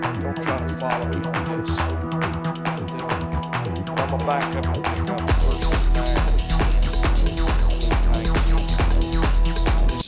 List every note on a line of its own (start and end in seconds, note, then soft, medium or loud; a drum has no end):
0.00 0.16 B2 medium
0.00 5.28 E3 medium
0.00 5.28 B3 medium
0.00 10.01 E4 medium
0.00 10.01 B4 medium
0.00 10.01 E5 medium
0.00 10.01 B5 medium
0.00 clap loud
0.00 closed hi-hat medium
0.14 0.27 E2 medium
0.14 snare soft
0.14 closed hi-hat medium
0.24 0.32 G2 medium
0.24 ride medium
0.36 0.49 E3 medium
0.36 closed hi-hat soft
0.47 0.56 D2 medium
0.47 clap loud
0.47 closed hi-hat medium
0.58 0.71 E2 medium
0.58 closed hi-hat soft
0.69 0.73 D2 medium
0.69 closed hi-hat soft
0.69 ride medium
0.80 closed hi-hat soft
0.80 ride soft
0.91 clap loud
0.91 closed hi-hat medium
1.02 1.15 E2 medium
1.02 closed hi-hat soft
1.13 1.19 G2 medium
1.13 closed hi-hat medium
1.13 ride medium
1.24 1.36 E3 medium
1.24 closed hi-hat soft
1.35 1.44 D2 medium
1.35 clap loud
1.35 closed hi-hat medium
1.46 1.58 E3 loud
1.46 closed hi-hat soft
1.57 1.60 D2 medium
1.57 ride medium
1.68 1.74 E2 loud
1.68 snare soft
1.68 closed hi-hat soft
1.79 2.02 E2 loud
1.79 clap loud
1.79 closed hi-hat medium
1.90 snare soft
1.90 closed hi-hat medium
2.01 2.04 D2 loud
2.01 ride medium
2.12 2.24 E3 medium
2.12 closed hi-hat soft
2.22 2.32 D2 medium
2.22 clap loud
2.22 closed hi-hat medium
2.33 2.37 E2 medium
2.33 closed hi-hat soft
2.44 2.50 E3 loud
2.44 closed hi-hat soft
2.44 ride medium
2.55 closed hi-hat soft
2.66 2.79 E3 loud
2.66 clap loud
2.66 closed hi-hat medium
2.66 ride medium
2.77 2.86 E2 medium
2.77 closed hi-hat soft
2.88 closed hi-hat medium
2.88 ride medium
2.99 3.12 E3 medium
2.99 snare soft
2.99 closed hi-hat soft
3.10 3.19 D2 medium
3.10 clap loud
3.10 closed hi-hat medium
3.21 3.25 E2 medium
3.21 closed hi-hat soft
3.32 3.38 D2 loud
3.32 snare soft
3.32 ride medium
3.43 closed hi-hat medium
3.54 3.66 B2 medium
3.54 clap loud
3.54 closed hi-hat medium
3.54 ride medium
3.65 3.77 E2 medium
3.65 snare soft
3.65 closed hi-hat medium
3.75 3.82 G2 medium
3.75 closed hi-hat soft
3.75 ride medium
3.87 3.99 E3 medium
3.87 closed hi-hat medium
3.98 4.07 D2 medium
3.98 clap loud
3.98 closed hi-hat medium
4.09 4.21 E2 medium
4.09 closed hi-hat medium
4.20 4.23 D2 medium
4.20 snare medium
4.20 closed hi-hat soft
4.20 ride medium
4.25 snare medium
4.25 ride medium
4.30 snare medium
4.30 closed hi-hat medium
4.30 ride medium
4.36 snare medium
4.36 ride medium
4.41 clap loud
4.41 closed hi-hat medium
4.52 4.62 E2 medium
4.52 closed hi-hat medium
4.63 4.76 E2 loud
4.63 closed hi-hat medium
4.63 ride medium
4.74 4.80 G3 medium
4.74 closed hi-hat medium
4.85 4.94 E2 medium
4.85 clap loud
4.85 closed hi-hat medium
4.85 ride medium
4.96 5.02 E2 loud
4.96 closed hi-hat medium
5.07 5.13 G3 medium
5.07 closed hi-hat soft
5.07 ride medium
5.18 5.27 E2 medium
5.18 snare soft
5.18 closed hi-hat medium
5.29 5.53 E2 loud
5.29 10.01 E3 medium
5.29 10.01 B3 medium
5.29 kick loud
5.29 cross-stick medium
5.29 clap loud
5.29 closed hi-hat medium
5.29 crash loud
5.29 ride medium
5.29 tambourine soft
5.40 5.50 E1 medium
5.40 snare soft
5.40 closed hi-hat medium
5.40 tambourine soft
5.51 5.61 E1 loud
5.51 5.55 D2 loud
5.51 open hi-hat loud
5.51 ride medium
5.62 5.73 E1 medium
5.62 5.74 E3 medium
5.62 cross-stick medium
5.62 closed hi-hat medium
5.62 tambourine medium
5.72 5.82 D2 medium
5.72 kick loud
5.72 snare loud
5.72 clap loud
5.72 closed hi-hat medium
5.72 ride medium
5.72 tambourine medium
5.84 5.95 E1 medium
5.84 5.88 E2 medium
5.84 closed hi-hat medium
5.84 tambourine soft
5.94 6.01 E3 loud
5.94 cross-stick medium
5.94 open hi-hat loud
5.94 ride medium
6.06 6.16 E1 medium
6.06 closed hi-hat medium
6.06 tambourine medium
6.17 6.29 E3 loud
6.17 kick loud
6.17 clap loud
6.17 closed hi-hat medium
6.17 ride loud
6.17 tambourine medium
6.28 6.38 E1 medium
6.28 6.37 E2 medium
6.28 cross-stick medium
6.28 closed hi-hat medium
6.28 tambourine soft
6.38 6.49 E1 medium
6.38 open hi-hat loud
6.38 ride medium
6.50 6.60 E1 medium
6.50 6.62 E3 medium
6.50 snare medium
6.50 closed hi-hat medium
6.50 tambourine medium
6.60 6.70 D2 medium
6.60 kick loud
6.60 cross-stick medium
6.60 snare loud
6.60 clap loud
6.60 closed hi-hat medium
6.60 ride medium
6.60 tambourine medium
6.71 6.82 E1 medium
6.71 6.75 E2 medium
6.71 closed hi-hat medium
6.71 tambourine soft
6.82 6.88 D2 loud
6.82 snare soft
6.82 open hi-hat loud
6.82 ride medium
6.93 7.04 E1 medium
6.93 cross-stick medium
6.93 closed hi-hat medium
6.93 tambourine medium
7.04 7.17 B2 medium
7.04 kick loud
7.04 clap loud
7.04 closed hi-hat medium
7.04 ride medium
7.04 tambourine medium
7.15 7.25 E1 medium
7.15 7.28 E2 medium
7.15 snare medium
7.15 closed hi-hat medium
7.15 tambourine soft
7.26 7.37 E1 loud
7.26 7.32 G2 medium
7.26 cross-stick medium
7.26 open hi-hat loud
7.26 ride medium
7.37 7.48 E1 medium
7.37 7.49 E3 medium
7.37 open hi-hat medium
7.37 tambourine medium
7.48 7.57 D2 medium
7.48 kick loud
7.48 snare loud
7.48 clap loud
7.48 closed hi-hat medium
7.48 ride medium
7.48 tambourine medium
7.59 7.70 E1 medium
7.59 7.71 E2 medium
7.59 cross-stick medium
7.59 closed hi-hat medium
7.59 tambourine soft
7.70 7.74 D2 medium
7.70 open hi-hat loud
7.70 ride medium
7.80 7.92 E1 medium
7.80 closed hi-hat medium
7.80 ride soft
7.80 tambourine medium
7.92 kick loud
7.92 cross-stick medium
7.92 clap loud
7.92 closed hi-hat medium
7.92 ride medium
7.92 tambourine soft
8.03 8.13 E1 medium
8.03 8.15 E2 medium
8.03 closed hi-hat medium
8.03 tambourine soft
8.14 8.24 E1 medium
8.14 8.20 G2 medium
8.14 open hi-hat loud
8.14 ride medium
8.25 8.35 E1 medium
8.25 8.37 E3 medium
8.25 cross-stick medium
8.25 closed hi-hat medium
8.25 tambourine medium
8.35 8.45 D2 medium
8.35 kick loud
8.35 snare loud
8.35 clap loud
8.35 closed hi-hat medium
8.35 ride medium
8.35 tambourine soft
8.47 8.57 E1 medium
8.47 8.59 E3 loud
8.47 closed hi-hat medium
8.47 tambourine soft
8.57 8.61 D2 medium
8.57 cross-stick medium
8.57 open hi-hat loud
8.57 ride medium
8.68 8.79 E1 medium
8.68 8.75 E2 loud
8.68 snare soft
8.68 closed hi-hat medium
8.68 tambourine medium
8.79 9.03 E2 loud
8.79 kick loud
8.79 clap loud
8.79 closed hi-hat medium
8.79 ride medium
8.79 tambourine medium
8.90 9.01 E1 medium
8.90 cross-stick medium
8.90 snare soft
8.90 closed hi-hat medium
8.90 tambourine soft
9.01 9.12 E1 loud
9.01 9.05 D2 loud
9.01 open hi-hat loud
9.01 ride medium
9.12 9.23 E1 medium
9.12 9.25 E3 medium
9.12 closed hi-hat medium
9.12 tambourine medium
9.23 9.32 D2 medium
9.23 kick loud
9.23 cross-stick medium
9.23 snare loud
9.23 clap loud
9.23 closed hi-hat medium
9.23 ride medium
9.23 tambourine medium
9.34 9.45 E1 medium
9.34 9.38 E2 medium
9.34 closed hi-hat medium
9.34 tambourine soft
9.45 9.51 E3 loud
9.45 open hi-hat loud
9.45 ride medium
9.56 9.67 E1 medium
9.56 cross-stick medium
9.56 closed hi-hat medium
9.56 tambourine medium
9.67 9.80 E3 loud
9.67 kick loud
9.67 clap loud
9.67 closed hi-hat medium
9.67 ride loud
9.67 tambourine medium
9.78 9.88 E1 medium
9.78 9.87 E2 medium
9.78 closed hi-hat medium
9.78 tambourine soft
9.88 9.99 E1 loud
9.88 cross-stick medium
9.88 open hi-hat loud
9.88 ride medium